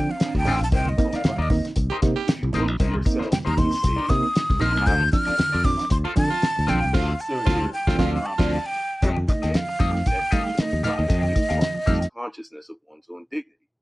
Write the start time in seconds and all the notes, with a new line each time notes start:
Already playing: F3 C4 D4 G5
0.09 F5, muted clean electric guitar stroke
0.20 C4 D4, muted clean electric guitar stroke, snare, closed hi-hat
0.35 D2 D3 G5, muted clean electric guitar stroke, kick, snare
0.45 A1 C4 D4 F4 A4 C5, open hi-hat, low conga
0.61 A#1 A5, muted clean electric guitar stroke
0.71 C2 C3 G3 D#4 A#4 C5 G5, kick, closed hi-hat, muted conga
0.85 D#5, muted conga, high conga
0.98 A#3 C4 D#4, muted clean electric guitar stroke, kick, closed hi-hat
1.13 C4 D#4 A#4 D5 F5, muted fingered electric bass stroke, snare, closed hi-hat
1.24 C3 G3, muted fingered electric bass stroke, snare, closed hi-hat, muted conga, high conga
1.38 D#2 D#4 A#4 D5 D#5
1.50 A#3 C4 D#4, muted clean electric guitar stroke, kick, snare, open hi-hat, high conga, low conga
1.65 C4 D#4, muted clean electric guitar stroke, snare, closed hi-hat
1.76 C2, muted clean electric guitar stroke, kick, closed hi-hat, muted conga
1.90 D#4 G4 A#4 C5, muted conga
2.02 C3 A#3 C4 D#4, kick, snare, closed hi-hat, high conga
2.16 G4, muted clean electric guitar stroke
2.28 C4 D#4, muted clean electric guitar stroke, snare, closed hi-hat, muted conga
2.43 C2 C3 G3, muted clean electric guitar stroke
2.53 A1 A#3 C4 D#4 A#4 C5, snare, closed hi-hat, low conga
2.68 A#1, muted clean electric guitar stroke
2.80 C2 C3 G3 D#4 A#4 C5, kick, closed hi-hat, muted conga
2.94 high conga
3.05 A#3 C4 D#4, muted clean electric guitar stroke, kick, closed hi-hat
3.19 C4 D#4 A#4 C5, muted fingered electric bass stroke, snare
3.31 C3 G3 G5, muted clean electric guitar stroke, muted fingered electric bass stroke, snare, closed hi-hat, muted conga, high conga
3.45 D#2 D#4 A#4 C5 A#5
3.56 A#3 C4 D#4 C6, muted clean electric guitar stroke, kick, closed hi-hat, high conga, low conga
3.71 C4 D#4, muted clean electric guitar stroke, snare, closed hi-hat
3.83 C2, muted clean electric guitar stroke, kick, closed hi-hat, muted conga
3.96 D#4 A#4 D5, muted conga
4.08 C3 A#3 C4 D#4 D#6, muted clean electric guitar stroke, kick, snare, closed hi-hat, high conga
4.23 muted clean electric guitar stroke
4.35 C4 D#4, snare, closed hi-hat
4.50 C2 C3 G3, muted clean electric guitar stroke, kick, snare, muted conga
4.59 A#1 A#3 C4 D#4 A#4 C5 F6, closed hi-hat, low conga
4.76 C2, muted clean electric guitar stroke
4.86 D2 D3 F4 A4 C5 G6, kick, closed hi-hat, muted conga
5.00 high conga
5.12 F3 C4 D4 F6, muted clean electric guitar stroke, kick, closed hi-hat
5.27 C4 D4 F4 A4 D5, muted fingered electric bass stroke, snare, closed hi-hat
5.38 D3, muted clean electric guitar stroke, muted fingered electric bass stroke, snare, closed hi-hat, muted conga, high conga
5.52 F2 F4 A4 D5, muted conga
5.64 F3 C4 D4 D6, muted clean electric guitar stroke, kick, snare, open hi-hat, high conga, low conga
5.79 C4 D4, muted clean electric guitar stroke, snare, closed hi-hat
5.90 D2 C6, muted clean electric guitar stroke, kick, closed hi-hat, muted conga
6.04 F4 A4 C5, muted conga
6.16 D3 F3 C4 D4 A5, muted clean electric guitar stroke, kick, snare, closed hi-hat, high conga
6.30 F4, muted clean electric guitar stroke
6.42 C4 D4, muted clean electric guitar stroke, snare, closed hi-hat
6.56 D2 D3, muted clean electric guitar stroke
6.67 A#1 F3 C4 D4 F4 A4 C5 G5, snare, closed hi-hat, low conga
6.82 C2, muted clean electric guitar stroke
6.93 D2 F4 A4 C5 F5, kick, snare, crash
7.21 A5
7.45 D2 F4 A4 C5, kick, snare
7.73 G5
7.87 D2 F3 C4 D4 F4 A4 C5, kick, snare
7.98 D2 F3 C4 D4 F4 A4 D5 F5, kick, snare
8.14 F5
8.26 A5
8.38 D2 F3 C4 D4 F4 A4 D5, kick, snare, crash
8.51 A5
8.66 G5
9.02 F2 F3 G4 A4 D#5, kick, closed hi-hat
9.16 muted clean electric guitar stroke, muted conga, high conga
9.29 A3 D#4 D#5, muted clean electric guitar stroke, kick, closed hi-hat
9.42 D#2 G4 A4 D#5, snare, closed hi-hat
9.54 F3 F5, muted clean electric guitar stroke, snare, closed hi-hat, muted conga, high conga
9.69 muted clean electric guitar stroke
9.79 F2 G3 A3 D#4 G4 A4 D#5, kick, snare, closed hi-hat, high conga, low conga
9.93 A3 D#4, muted clean electric guitar stroke, snare
10.06 G5, kick, closed hi-hat, muted conga, low conga
10.19 muted clean electric guitar stroke, muted conga
10.31 G3 A3 D#4 G4 A4 D#5 F5, kick, snare, closed hi-hat, high conga
10.46 muted clean electric guitar stroke
10.57 A3 D#4 D#5, muted clean electric guitar stroke, muted fingered electric bass stroke, snare, closed hi-hat
10.72 D#2 F3, muted clean electric guitar stroke
10.83 A3 D#4 G4 A4 D#5 F5, snare, closed hi-hat, low conga
10.98 D#2 G4 A4 D#5
11.08 F2 F3 G4 A4 D#5, kick, closed hi-hat
11.23 muted clean electric guitar stroke, muted conga, high conga
11.35 A3 D#4, muted clean electric guitar stroke, kick, closed hi-hat
11.49 D#2 G4 A4 F5, snare, closed hi-hat
11.61 F3, muted clean electric guitar stroke, snare, closed hi-hat, muted conga, high conga
11.75 muted clean electric guitar stroke, muted conga
11.86 F2 G3 A3 D#4 G4 A4 F5, kick, closed hi-hat, high conga, low conga
12.01 A3 D#4, muted clean electric guitar stroke, snare, closed hi-hat